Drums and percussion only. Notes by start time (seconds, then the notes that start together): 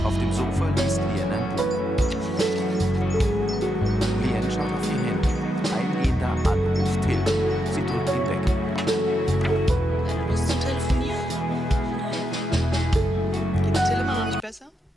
0.36 closed hi-hat
0.77 snare, closed hi-hat
1.17 closed hi-hat
1.57 closed hi-hat
1.98 kick, closed hi-hat
2.39 snare, closed hi-hat
2.80 closed hi-hat
3.20 kick, closed hi-hat
3.61 closed hi-hat
4.01 snare, closed hi-hat
4.42 closed hi-hat
4.83 closed hi-hat
5.23 kick, closed hi-hat
5.64 snare, closed hi-hat
6.04 kick, closed hi-hat
6.45 kick, closed hi-hat
6.85 closed hi-hat
7.26 snare, closed hi-hat
7.66 closed hi-hat
8.06 closed hi-hat
8.47 kick, closed hi-hat
8.87 snare, closed hi-hat
9.28 closed hi-hat
9.67 kick, closed hi-hat
10.09 closed hi-hat
10.49 snare, closed hi-hat
10.89 kick, closed hi-hat
11.30 closed hi-hat
11.70 kick, closed hi-hat
12.12 snare
12.32 snare
12.52 snare
12.72 snare
12.92 kick, closed hi-hat
13.33 closed hi-hat
13.74 snare, closed hi-hat
14.14 closed hi-hat